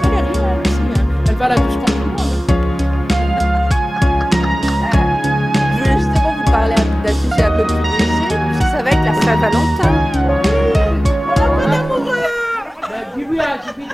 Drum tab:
HH |xxxxxxxo|xxxxxxxo|xxxxxxxo|xxxxxxxo|
CP |------x-|------x-|------x-|------x-|
SD |--o---o-|--o---o-|--o---o-|--o---o-|
BD |o--ooo--|o---oo--|o--ooo--|o---oo--|

HH |xxxxxx--|
CP |--------|
SD |--o-----|
BD |o--ooo--|